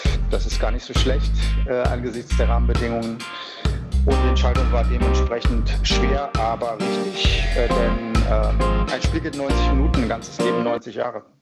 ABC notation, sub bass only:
X:1
M:4/4
L:1/16
Q:"Swing 16ths" 1/4=67
K:Fdor
V:1 name="Sub bass" clef=bass
F,,,2 F,,, z A,,,3 z3 B,,,2 z4 | z C,, C,,2 B,,,2 C,, z G,,,2 A,,, z4 z | F,,,2 F,,, z A,,,3 z3 B,,,2 z4 |]